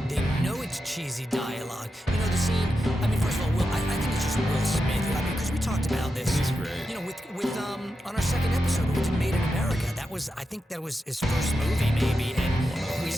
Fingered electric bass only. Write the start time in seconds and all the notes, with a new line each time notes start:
0.17 F1
0.36 muted fingered electric bass stroke
2.08 F1
2.64 D1
2.84 D1
3.03 D1
3.22 D1
3.41 D1
3.60 G1
3.97 D1
4.36 G#1
4.74 D1
4.94 C2
5.12 D1
5.30 D1
5.69 D1
6.27 F1
6.44 muted fingered electric bass stroke
8.18 F1
8.74 D1
8.94 D1
9.13 D1
9.33 D1
9.51 D1
11.23 D1
11.41 D1
11.82 D1
12.38 F1
12.57 muted fingered electric bass stroke